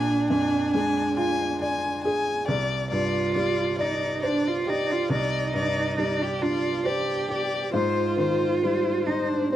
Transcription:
0.00 2.45 A#1 medium
0.00 2.05 D4 medium
0.00 0.29 G#5 medium
0.30 1.01 F2 soft
0.30 0.73 G#5 soft
0.74 1.45 G#3 soft
0.74 1.17 G#5 medium
1.17 1.88 F4 medium
1.17 1.61 G#5 medium
1.61 2.31 D5 medium
1.61 2.03 G#5 soft
2.04 2.49 G#4 medium
2.04 2.47 G#5 medium
2.48 5.08 C2 medium
2.48 2.90 D5 medium
2.90 3.62 G2 soft
2.90 3.82 F4 medium
2.90 3.33 D5 medium
3.34 4.06 G3 soft
3.34 3.78 D5 medium
3.78 4.26 D#4 medium
3.78 4.21 D5 medium
3.78 4.50 D5 soft
4.22 4.49 D4 medium
4.22 4.94 C5 medium
4.22 4.66 D5 soft
4.47 4.71 F4 medium
4.67 4.93 D#4 medium
4.67 5.37 G4 soft
4.67 5.10 D5 medium
4.91 5.12 F4 medium
5.10 7.68 C2 medium
5.10 6.23 D#4 medium
5.10 5.54 D5 medium
5.54 6.24 G2 soft
5.54 5.98 D5 medium
5.98 6.68 G3 soft
5.98 6.41 D5 soft
6.22 6.43 G4 medium
6.41 7.12 D4 soft
6.41 6.87 F4 medium
6.41 6.85 D5 medium
6.85 7.72 G4 medium
6.85 7.56 C5 soft
6.85 7.28 D5 soft
7.29 7.73 G4 soft
7.29 7.73 D5 soft
7.73 9.56 G#2 medium
7.73 9.08 F4 medium
7.73 8.17 C5 medium
8.17 8.89 D#3 soft
8.17 8.62 C5 soft
8.63 9.35 G3 soft
8.63 9.07 C5 soft
9.07 9.32 D#4 medium
9.07 9.56 D#4 soft
9.07 9.52 C5 soft
9.30 9.52 D4 medium
9.52 9.56 C4 medium
9.52 9.56 C5 soft

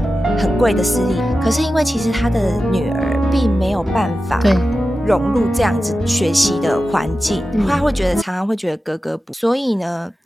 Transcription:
0.00 0.43 F#1 medium
0.00 0.44 F#2 medium
0.00 0.21 E3 medium
0.00 0.21 E3 soft
0.00 0.21 A#3 medium
0.00 0.22 A#3 soft
0.00 0.22 D4 medium
0.00 0.22 D4 soft
0.00 0.47 F#5 medium
0.04 0.24 E5 medium
0.24 0.64 F#3 medium
0.24 0.64 G#3 medium
0.24 0.64 D4 medium
0.24 0.64 F5 medium
0.45 1.06 A#1 loud
0.45 1.29 A#2 medium
0.45 1.27 F#3 soft
0.45 1.27 G#3 soft
0.45 1.27 D4 medium
0.68 1.07 F#3 medium
0.68 1.07 G#3 medium
0.68 1.07 D4 medium
0.93 1.11 B3 medium
1.09 1.29 A#1 medium
1.09 1.72 F#3 medium
1.09 1.72 C#4 medium
1.09 1.72 F4 medium
1.15 1.36 B3 loud
1.28 1.91 D#2 medium
1.28 2.14 D#3 medium
1.28 2.96 D#4 soft
1.28 2.98 C#5 soft
1.35 1.56 C#4 medium
1.35 3.00 F5 medium
1.55 1.77 D#4 medium
1.76 1.96 C#4 medium
1.95 2.15 A#1 medium
1.95 2.55 F#3 medium
1.95 2.41 A#3 medium
1.95 2.56 C#4 medium
1.95 2.56 F4 medium
2.16 2.56 A#1 loud
2.16 2.99 A#2 medium
2.39 2.60 G#3 medium
2.58 2.98 A#1 medium
2.58 2.98 F#3 medium
2.58 2.85 A#3 medium
2.58 2.98 C#4 medium
2.58 2.98 F4 medium
2.83 3.67 C#4 medium
2.98 3.61 C#2 medium
2.98 3.84 C#3 medium
2.98 3.13 E3 medium
2.98 3.14 B3 medium
2.98 3.83 C#4 medium
2.98 3.14 D#4 medium
3.02 3.85 B4 soft
3.02 3.86 D#5 medium
3.22 3.83 E3 medium
3.22 3.83 B3 medium
3.22 3.83 D#4 medium
3.65 3.85 G#1 loud
3.83 4.26 F#2 loud
3.83 4.51 F#3 medium
3.83 4.29 A#3 medium
3.83 4.68 E4 medium
3.83 4.69 G4 medium
3.83 4.69 A#4 medium
3.87 4.29 E4 medium
3.87 4.29 G4 medium
3.87 4.71 F#5 medium
4.29 4.69 C#2 medium
4.29 4.75 A#3 medium
4.51 5.32 D#3 medium
4.51 5.33 A#3 medium
4.51 5.33 C#4 medium
4.68 5.32 B1 medium
4.68 6.16 C#4 soft
4.68 6.17 A#4 soft
4.72 5.55 B2 medium
4.72 4.97 B3 medium
4.72 6.18 C#5 soft
4.72 6.19 D#5 medium
4.95 5.17 D#4 medium
5.16 5.39 C#4 loud
5.35 5.55 F#2 medium
5.35 5.96 D#3 medium
5.35 5.96 A#3 medium
5.35 5.82 A#3 medium
5.35 5.96 C#4 medium
5.57 5.97 F#2 medium
5.57 6.40 F#2 soft
5.81 6.05 G#3 medium
6.00 6.39 F#2 medium
6.00 6.39 D#3 medium
6.00 6.40 A#3 medium
6.00 6.25 A#3 medium
6.00 6.40 C#4 medium
6.19 6.41 C#4 soft
6.19 6.42 A#4 soft
6.19 6.42 B4 soft
6.19 6.43 D#5 soft
6.23 7.07 C#4 medium
6.39 7.02 F#1 medium
6.39 7.26 F#3 medium
6.39 6.60 A3 medium
6.39 7.24 E4 medium
6.39 7.25 G#4 soft
6.43 6.61 E4 medium
6.43 6.61 G#4 medium
6.43 7.27 F#5 medium
6.64 7.24 A3 medium
6.64 7.24 E4 medium
6.64 7.24 G#4 medium
7.06 7.26 C#2 medium
7.24 7.67 F1 loud
7.24 8.10 F3 medium
7.24 8.09 B3 medium
7.24 8.09 D#4 medium
7.24 8.10 A4 medium
7.29 8.11 B4 medium
7.29 8.12 F5 medium
7.70 8.09 F1 medium
8.11 8.23 E1 medium
8.11 8.23 E3 medium
8.11 8.23 G#3 medium
8.11 8.23 D#4 medium
8.11 8.23 E4 loud
8.11 8.23 F#4 medium
8.11 8.23 G#4 soft
8.11 8.23 D#5 soft
8.15 8.23 F#5 medium

